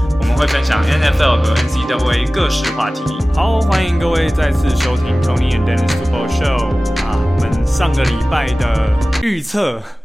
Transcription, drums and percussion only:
0.10 high conga, cabasa
0.22 kick
0.36 low conga, cabasa
0.49 clap, cabasa
0.64 cabasa
0.91 high conga, cabasa
1.03 kick, cabasa
1.19 cabasa
1.45 cabasa
1.58 clap, high conga, cabasa
1.72 cabasa
1.99 cabasa
2.11 kick, cabasa
2.25 high conga, cabasa
2.39 kick
2.53 cabasa
2.66 clap, cabasa
2.80 cabasa
3.06 high conga, cabasa
3.20 kick, cabasa
3.34 cabasa
3.61 cabasa
3.73 clap, high conga, cabasa
3.88 cabasa
4.01 kick
4.15 cabasa
4.28 kick, cabasa
4.42 high conga, cabasa
4.55 kick
4.67 low conga, cabasa
4.82 clap, cabasa
4.96 cabasa
5.22 high conga, cabasa
5.36 kick, cabasa
5.51 cabasa
5.78 cabasa
5.90 clap, high conga, cabasa
6.05 cabasa
6.32 cabasa
6.44 kick, cabasa
6.58 high conga, cabasa
6.71 kick
6.85 cabasa
6.98 clap, cabasa
7.13 cabasa
7.38 high conga, cabasa
7.52 kick, cabasa
7.67 cabasa
7.94 cabasa
8.06 clap, high conga, cabasa
8.21 cabasa
8.33 kick
8.48 cabasa
8.60 kick, cabasa
8.75 high conga, cabasa
8.87 kick
9.01 low conga, cabasa
9.14 clap, cabasa

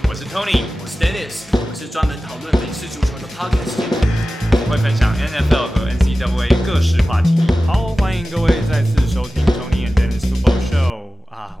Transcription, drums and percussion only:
0.04 kick, closed hi-hat
0.18 closed hi-hat
0.30 closed hi-hat
0.42 closed hi-hat
0.54 kick, snare
0.68 closed hi-hat
0.79 closed hi-hat
0.92 closed hi-hat
1.03 kick, closed hi-hat
1.17 closed hi-hat
1.29 closed hi-hat
1.41 closed hi-hat
1.53 kick, snare
1.68 closed hi-hat
1.79 closed hi-hat
1.92 closed hi-hat
2.03 kick, closed hi-hat
2.17 closed hi-hat
2.29 closed hi-hat
2.41 closed hi-hat
2.53 kick, snare
2.67 closed hi-hat
2.78 closed hi-hat
2.90 closed hi-hat
3.03 kick, closed hi-hat
3.16 closed hi-hat
3.29 closed hi-hat
3.41 snare, closed hi-hat
3.53 kick, snare
3.67 snare
3.78 snare
3.91 snare
4.02 kick, crash
4.16 closed hi-hat
4.28 closed hi-hat
4.40 closed hi-hat
4.52 kick, snare
4.66 closed hi-hat
4.77 closed hi-hat
4.89 closed hi-hat
5.01 kick, closed hi-hat
5.15 closed hi-hat
5.27 closed hi-hat
5.39 snare, closed hi-hat
5.51 kick, snare
5.66 closed hi-hat
5.76 kick, closed hi-hat
5.90 closed hi-hat
6.01 kick, closed hi-hat
6.15 closed hi-hat
6.26 closed hi-hat
6.38 closed hi-hat
6.50 kick, snare
6.64 closed hi-hat
6.75 closed hi-hat
6.87 closed hi-hat
6.99 kick, closed hi-hat
7.13 closed hi-hat
7.24 closed hi-hat
7.36 snare, closed hi-hat
7.49 kick, snare
7.63 closed hi-hat
7.74 kick, closed hi-hat
7.88 closed hi-hat
7.99 kick, closed hi-hat
8.12 closed hi-hat
8.25 closed hi-hat
8.36 closed hi-hat
8.48 kick, snare
8.62 closed hi-hat
8.73 closed hi-hat
8.85 closed hi-hat
8.97 kick, closed hi-hat
9.11 closed hi-hat
9.24 closed hi-hat
9.35 snare, closed hi-hat
9.47 kick, snare
9.62 closed hi-hat
9.72 kick, closed hi-hat
9.86 closed hi-hat
9.97 kick, closed hi-hat
10.11 closed hi-hat
10.23 closed hi-hat
10.35 closed hi-hat
10.47 kick, snare
10.60 closed hi-hat
10.71 open hi-hat
10.83 closed hi-hat

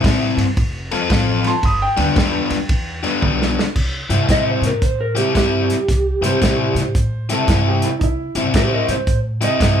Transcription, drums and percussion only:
0.04 kick, snare, ride
0.38 snare, ride
0.57 kick, ride
0.91 snare, ride
1.10 kick, snare, ride
1.44 snare, ride
1.63 kick, snare, ride
1.97 snare, ride
2.16 kick, snare, ride
2.50 snare, ride
2.69 kick, ride
3.04 snare, ride
3.22 kick, high tom
3.42 snare
3.59 snare
3.76 kick, crash
4.10 snare, closed hi-hat
4.29 kick, snare, closed hi-hat
4.63 snare, closed hi-hat
4.82 kick, closed hi-hat
5.16 snare, closed hi-hat
5.35 kick, snare, closed hi-hat
5.70 snare, closed hi-hat
5.88 kick, snare, closed hi-hat
6.24 snare, closed hi-hat
6.42 kick, snare, closed hi-hat
6.76 snare, closed hi-hat
6.95 kick, closed hi-hat
7.29 snare, closed hi-hat
7.48 kick, snare, closed hi-hat
7.82 snare, closed hi-hat
8.01 kick, closed hi-hat
8.35 snare, closed hi-hat
8.54 kick, snare, closed hi-hat
8.89 snare, closed hi-hat
9.07 kick, closed hi-hat
9.42 snare, closed hi-hat
9.60 kick, snare, closed hi-hat

